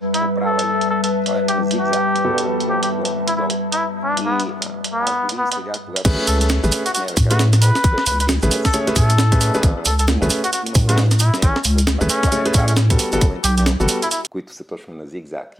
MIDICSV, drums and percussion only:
0, 0, Header, 1, 2, 480
1, 0, Start_track
1, 0, Key_signature, 3, "major"
1, 0, Tempo, 447761
1, 727, Time_signature, 4, 2, 24, 8
1, 15296, End_track
2, 0, Start_track
2, 0, Title_t, "Drums"
2, 152, Note_on_c, 9, 42, 60
2, 259, Note_off_c, 9, 42, 0
2, 632, Note_on_c, 9, 42, 65
2, 739, Note_off_c, 9, 42, 0
2, 872, Note_on_c, 9, 42, 34
2, 979, Note_off_c, 9, 42, 0
2, 1112, Note_on_c, 9, 42, 65
2, 1219, Note_off_c, 9, 42, 0
2, 1352, Note_on_c, 9, 42, 50
2, 1459, Note_off_c, 9, 42, 0
2, 1591, Note_on_c, 9, 42, 64
2, 1698, Note_off_c, 9, 42, 0
2, 1832, Note_on_c, 9, 42, 51
2, 1939, Note_off_c, 9, 42, 0
2, 2071, Note_on_c, 9, 42, 63
2, 2178, Note_off_c, 9, 42, 0
2, 2311, Note_on_c, 9, 42, 35
2, 2418, Note_off_c, 9, 42, 0
2, 2551, Note_on_c, 9, 42, 66
2, 2658, Note_off_c, 9, 42, 0
2, 2792, Note_on_c, 9, 42, 34
2, 2899, Note_off_c, 9, 42, 0
2, 3031, Note_on_c, 9, 42, 64
2, 3138, Note_off_c, 9, 42, 0
2, 3271, Note_on_c, 9, 42, 51
2, 3378, Note_off_c, 9, 42, 0
2, 3511, Note_on_c, 9, 42, 60
2, 3618, Note_off_c, 9, 42, 0
2, 3751, Note_on_c, 9, 42, 52
2, 3858, Note_off_c, 9, 42, 0
2, 3992, Note_on_c, 9, 42, 66
2, 4099, Note_off_c, 9, 42, 0
2, 4472, Note_on_c, 9, 42, 66
2, 4579, Note_off_c, 9, 42, 0
2, 4712, Note_on_c, 9, 42, 36
2, 4819, Note_off_c, 9, 42, 0
2, 4953, Note_on_c, 9, 42, 62
2, 5060, Note_off_c, 9, 42, 0
2, 5193, Note_on_c, 9, 42, 51
2, 5300, Note_off_c, 9, 42, 0
2, 5433, Note_on_c, 9, 42, 61
2, 5540, Note_off_c, 9, 42, 0
2, 5672, Note_on_c, 9, 42, 52
2, 5779, Note_off_c, 9, 42, 0
2, 5913, Note_on_c, 9, 42, 63
2, 6020, Note_off_c, 9, 42, 0
2, 6153, Note_on_c, 9, 42, 35
2, 6260, Note_off_c, 9, 42, 0
2, 6392, Note_on_c, 9, 42, 66
2, 6485, Note_on_c, 9, 36, 119
2, 6486, Note_off_c, 9, 42, 0
2, 6486, Note_on_c, 9, 42, 65
2, 6486, Note_on_c, 9, 49, 105
2, 6488, Note_on_c, 9, 69, 49
2, 6592, Note_off_c, 9, 36, 0
2, 6593, Note_off_c, 9, 42, 0
2, 6593, Note_off_c, 9, 49, 0
2, 6595, Note_off_c, 9, 69, 0
2, 6726, Note_on_c, 9, 46, 107
2, 6726, Note_on_c, 9, 69, 100
2, 6833, Note_off_c, 9, 46, 0
2, 6833, Note_off_c, 9, 69, 0
2, 6870, Note_on_c, 9, 69, 36
2, 6872, Note_on_c, 9, 42, 66
2, 6960, Note_off_c, 9, 69, 0
2, 6960, Note_on_c, 9, 69, 49
2, 6965, Note_on_c, 9, 38, 115
2, 6979, Note_off_c, 9, 42, 0
2, 7068, Note_off_c, 9, 69, 0
2, 7073, Note_off_c, 9, 38, 0
2, 7114, Note_on_c, 9, 69, 40
2, 7203, Note_off_c, 9, 69, 0
2, 7203, Note_on_c, 9, 69, 97
2, 7205, Note_on_c, 9, 46, 93
2, 7310, Note_off_c, 9, 69, 0
2, 7313, Note_off_c, 9, 46, 0
2, 7352, Note_on_c, 9, 42, 52
2, 7354, Note_on_c, 9, 69, 41
2, 7446, Note_off_c, 9, 42, 0
2, 7446, Note_on_c, 9, 42, 66
2, 7450, Note_off_c, 9, 69, 0
2, 7450, Note_on_c, 9, 69, 54
2, 7553, Note_off_c, 9, 42, 0
2, 7557, Note_off_c, 9, 69, 0
2, 7592, Note_on_c, 9, 42, 38
2, 7685, Note_on_c, 9, 36, 105
2, 7685, Note_on_c, 9, 69, 97
2, 7686, Note_on_c, 9, 46, 108
2, 7699, Note_off_c, 9, 42, 0
2, 7792, Note_off_c, 9, 36, 0
2, 7792, Note_off_c, 9, 69, 0
2, 7793, Note_off_c, 9, 46, 0
2, 7831, Note_on_c, 9, 69, 40
2, 7832, Note_on_c, 9, 42, 65
2, 7926, Note_on_c, 9, 38, 118
2, 7927, Note_off_c, 9, 69, 0
2, 7927, Note_on_c, 9, 69, 51
2, 7939, Note_off_c, 9, 42, 0
2, 8033, Note_off_c, 9, 38, 0
2, 8035, Note_off_c, 9, 69, 0
2, 8069, Note_on_c, 9, 69, 33
2, 8072, Note_on_c, 9, 40, 57
2, 8072, Note_on_c, 9, 42, 65
2, 8165, Note_on_c, 9, 46, 97
2, 8172, Note_off_c, 9, 69, 0
2, 8172, Note_on_c, 9, 69, 92
2, 8179, Note_off_c, 9, 40, 0
2, 8179, Note_off_c, 9, 42, 0
2, 8272, Note_off_c, 9, 46, 0
2, 8279, Note_off_c, 9, 69, 0
2, 8312, Note_on_c, 9, 40, 60
2, 8315, Note_on_c, 9, 69, 37
2, 8405, Note_off_c, 9, 69, 0
2, 8405, Note_on_c, 9, 36, 125
2, 8405, Note_on_c, 9, 69, 51
2, 8406, Note_on_c, 9, 42, 62
2, 8419, Note_off_c, 9, 40, 0
2, 8512, Note_off_c, 9, 36, 0
2, 8513, Note_off_c, 9, 42, 0
2, 8513, Note_off_c, 9, 69, 0
2, 8552, Note_on_c, 9, 40, 58
2, 8644, Note_on_c, 9, 69, 100
2, 8645, Note_on_c, 9, 46, 101
2, 8659, Note_off_c, 9, 40, 0
2, 8751, Note_off_c, 9, 69, 0
2, 8752, Note_off_c, 9, 46, 0
2, 8789, Note_on_c, 9, 69, 36
2, 8792, Note_on_c, 9, 42, 64
2, 8885, Note_off_c, 9, 69, 0
2, 8885, Note_on_c, 9, 38, 124
2, 8885, Note_on_c, 9, 69, 56
2, 8899, Note_off_c, 9, 42, 0
2, 8993, Note_off_c, 9, 38, 0
2, 8993, Note_off_c, 9, 69, 0
2, 9031, Note_on_c, 9, 69, 35
2, 9126, Note_on_c, 9, 46, 90
2, 9128, Note_off_c, 9, 69, 0
2, 9128, Note_on_c, 9, 69, 90
2, 9233, Note_off_c, 9, 46, 0
2, 9235, Note_off_c, 9, 69, 0
2, 9271, Note_on_c, 9, 36, 64
2, 9272, Note_on_c, 9, 40, 69
2, 9272, Note_on_c, 9, 42, 50
2, 9274, Note_on_c, 9, 69, 45
2, 9361, Note_off_c, 9, 69, 0
2, 9361, Note_on_c, 9, 69, 56
2, 9366, Note_off_c, 9, 42, 0
2, 9366, Note_on_c, 9, 42, 64
2, 9378, Note_off_c, 9, 36, 0
2, 9379, Note_off_c, 9, 40, 0
2, 9468, Note_off_c, 9, 69, 0
2, 9473, Note_off_c, 9, 42, 0
2, 9512, Note_on_c, 9, 42, 36
2, 9604, Note_on_c, 9, 69, 89
2, 9605, Note_on_c, 9, 36, 113
2, 9606, Note_on_c, 9, 46, 108
2, 9620, Note_off_c, 9, 42, 0
2, 9711, Note_off_c, 9, 69, 0
2, 9712, Note_off_c, 9, 36, 0
2, 9713, Note_off_c, 9, 46, 0
2, 9752, Note_on_c, 9, 69, 41
2, 9753, Note_on_c, 9, 42, 61
2, 9846, Note_on_c, 9, 38, 127
2, 9849, Note_off_c, 9, 69, 0
2, 9849, Note_on_c, 9, 69, 57
2, 9860, Note_off_c, 9, 42, 0
2, 9953, Note_off_c, 9, 38, 0
2, 9956, Note_off_c, 9, 69, 0
2, 9991, Note_on_c, 9, 36, 108
2, 9991, Note_on_c, 9, 42, 63
2, 9996, Note_on_c, 9, 69, 35
2, 10086, Note_off_c, 9, 69, 0
2, 10086, Note_on_c, 9, 46, 96
2, 10086, Note_on_c, 9, 69, 101
2, 10098, Note_off_c, 9, 36, 0
2, 10099, Note_off_c, 9, 42, 0
2, 10193, Note_off_c, 9, 46, 0
2, 10194, Note_off_c, 9, 69, 0
2, 10228, Note_on_c, 9, 69, 38
2, 10325, Note_on_c, 9, 36, 123
2, 10325, Note_on_c, 9, 42, 61
2, 10329, Note_off_c, 9, 69, 0
2, 10329, Note_on_c, 9, 69, 54
2, 10432, Note_off_c, 9, 36, 0
2, 10432, Note_off_c, 9, 42, 0
2, 10436, Note_off_c, 9, 69, 0
2, 10561, Note_on_c, 9, 69, 104
2, 10565, Note_on_c, 9, 46, 103
2, 10668, Note_off_c, 9, 69, 0
2, 10673, Note_off_c, 9, 46, 0
2, 10706, Note_on_c, 9, 69, 42
2, 10712, Note_on_c, 9, 42, 63
2, 10803, Note_off_c, 9, 69, 0
2, 10803, Note_on_c, 9, 69, 51
2, 10806, Note_on_c, 9, 38, 123
2, 10819, Note_off_c, 9, 42, 0
2, 10910, Note_off_c, 9, 69, 0
2, 10913, Note_off_c, 9, 38, 0
2, 10959, Note_on_c, 9, 69, 36
2, 11040, Note_off_c, 9, 69, 0
2, 11040, Note_on_c, 9, 69, 98
2, 11046, Note_on_c, 9, 46, 89
2, 11147, Note_off_c, 9, 69, 0
2, 11153, Note_off_c, 9, 46, 0
2, 11192, Note_on_c, 9, 42, 49
2, 11193, Note_on_c, 9, 69, 37
2, 11286, Note_off_c, 9, 42, 0
2, 11286, Note_on_c, 9, 42, 65
2, 11288, Note_off_c, 9, 69, 0
2, 11288, Note_on_c, 9, 69, 53
2, 11393, Note_off_c, 9, 42, 0
2, 11395, Note_off_c, 9, 69, 0
2, 11432, Note_on_c, 9, 42, 36
2, 11522, Note_on_c, 9, 69, 91
2, 11526, Note_on_c, 9, 36, 112
2, 11526, Note_on_c, 9, 46, 102
2, 11539, Note_off_c, 9, 42, 0
2, 11629, Note_off_c, 9, 69, 0
2, 11633, Note_off_c, 9, 36, 0
2, 11633, Note_off_c, 9, 46, 0
2, 11673, Note_on_c, 9, 42, 62
2, 11679, Note_on_c, 9, 69, 39
2, 11767, Note_off_c, 9, 69, 0
2, 11767, Note_on_c, 9, 38, 127
2, 11767, Note_on_c, 9, 69, 50
2, 11780, Note_off_c, 9, 42, 0
2, 11874, Note_off_c, 9, 38, 0
2, 11874, Note_off_c, 9, 69, 0
2, 11911, Note_on_c, 9, 69, 43
2, 11913, Note_on_c, 9, 40, 57
2, 11913, Note_on_c, 9, 42, 64
2, 12000, Note_off_c, 9, 69, 0
2, 12000, Note_on_c, 9, 69, 92
2, 12007, Note_on_c, 9, 46, 91
2, 12020, Note_off_c, 9, 40, 0
2, 12020, Note_off_c, 9, 42, 0
2, 12107, Note_off_c, 9, 69, 0
2, 12114, Note_off_c, 9, 46, 0
2, 12153, Note_on_c, 9, 40, 60
2, 12159, Note_on_c, 9, 69, 46
2, 12246, Note_on_c, 9, 36, 125
2, 12247, Note_on_c, 9, 42, 65
2, 12250, Note_off_c, 9, 69, 0
2, 12250, Note_on_c, 9, 69, 57
2, 12260, Note_off_c, 9, 40, 0
2, 12353, Note_off_c, 9, 36, 0
2, 12354, Note_off_c, 9, 42, 0
2, 12357, Note_off_c, 9, 69, 0
2, 12392, Note_on_c, 9, 40, 53
2, 12479, Note_on_c, 9, 69, 94
2, 12486, Note_on_c, 9, 46, 100
2, 12500, Note_off_c, 9, 40, 0
2, 12586, Note_off_c, 9, 69, 0
2, 12593, Note_off_c, 9, 46, 0
2, 12631, Note_on_c, 9, 69, 44
2, 12633, Note_on_c, 9, 42, 62
2, 12726, Note_on_c, 9, 38, 124
2, 12730, Note_off_c, 9, 69, 0
2, 12730, Note_on_c, 9, 69, 54
2, 12740, Note_off_c, 9, 42, 0
2, 12833, Note_off_c, 9, 38, 0
2, 12837, Note_off_c, 9, 69, 0
2, 12875, Note_on_c, 9, 69, 38
2, 12966, Note_off_c, 9, 69, 0
2, 12966, Note_on_c, 9, 46, 90
2, 12966, Note_on_c, 9, 69, 96
2, 13073, Note_off_c, 9, 46, 0
2, 13073, Note_off_c, 9, 69, 0
2, 13112, Note_on_c, 9, 36, 65
2, 13113, Note_on_c, 9, 40, 65
2, 13113, Note_on_c, 9, 42, 49
2, 13114, Note_on_c, 9, 69, 44
2, 13206, Note_off_c, 9, 42, 0
2, 13206, Note_on_c, 9, 42, 62
2, 13208, Note_off_c, 9, 69, 0
2, 13208, Note_on_c, 9, 69, 56
2, 13219, Note_off_c, 9, 36, 0
2, 13220, Note_off_c, 9, 40, 0
2, 13313, Note_off_c, 9, 42, 0
2, 13316, Note_off_c, 9, 69, 0
2, 13352, Note_on_c, 9, 42, 35
2, 13442, Note_on_c, 9, 69, 104
2, 13446, Note_on_c, 9, 36, 109
2, 13446, Note_on_c, 9, 46, 101
2, 13459, Note_off_c, 9, 42, 0
2, 13550, Note_off_c, 9, 69, 0
2, 13553, Note_off_c, 9, 36, 0
2, 13553, Note_off_c, 9, 46, 0
2, 13592, Note_on_c, 9, 42, 63
2, 13592, Note_on_c, 9, 69, 43
2, 13685, Note_off_c, 9, 69, 0
2, 13685, Note_on_c, 9, 38, 125
2, 13685, Note_on_c, 9, 69, 59
2, 13699, Note_off_c, 9, 42, 0
2, 13792, Note_off_c, 9, 38, 0
2, 13793, Note_off_c, 9, 69, 0
2, 13831, Note_on_c, 9, 42, 64
2, 13832, Note_on_c, 9, 36, 111
2, 13835, Note_on_c, 9, 69, 41
2, 13925, Note_on_c, 9, 46, 88
2, 13926, Note_off_c, 9, 69, 0
2, 13926, Note_on_c, 9, 69, 98
2, 13938, Note_off_c, 9, 42, 0
2, 13939, Note_off_c, 9, 36, 0
2, 14033, Note_off_c, 9, 46, 0
2, 14033, Note_off_c, 9, 69, 0
2, 14066, Note_on_c, 9, 69, 44
2, 14166, Note_off_c, 9, 69, 0
2, 14166, Note_on_c, 9, 36, 120
2, 14166, Note_on_c, 9, 42, 67
2, 14166, Note_on_c, 9, 69, 52
2, 14273, Note_off_c, 9, 36, 0
2, 14273, Note_off_c, 9, 42, 0
2, 14273, Note_off_c, 9, 69, 0
2, 14406, Note_on_c, 9, 46, 99
2, 14411, Note_on_c, 9, 69, 92
2, 14513, Note_off_c, 9, 46, 0
2, 14518, Note_off_c, 9, 69, 0
2, 14550, Note_on_c, 9, 69, 34
2, 14553, Note_on_c, 9, 42, 64
2, 14646, Note_on_c, 9, 38, 119
2, 14652, Note_off_c, 9, 69, 0
2, 14652, Note_on_c, 9, 69, 54
2, 14660, Note_off_c, 9, 42, 0
2, 14753, Note_off_c, 9, 38, 0
2, 14759, Note_off_c, 9, 69, 0
2, 14798, Note_on_c, 9, 69, 35
2, 14884, Note_off_c, 9, 69, 0
2, 14884, Note_on_c, 9, 69, 97
2, 14887, Note_on_c, 9, 46, 87
2, 14991, Note_off_c, 9, 69, 0
2, 14994, Note_off_c, 9, 46, 0
2, 15034, Note_on_c, 9, 42, 53
2, 15036, Note_on_c, 9, 69, 41
2, 15128, Note_off_c, 9, 42, 0
2, 15128, Note_on_c, 9, 42, 66
2, 15129, Note_off_c, 9, 69, 0
2, 15129, Note_on_c, 9, 69, 53
2, 15236, Note_off_c, 9, 42, 0
2, 15236, Note_off_c, 9, 69, 0
2, 15296, End_track
0, 0, End_of_file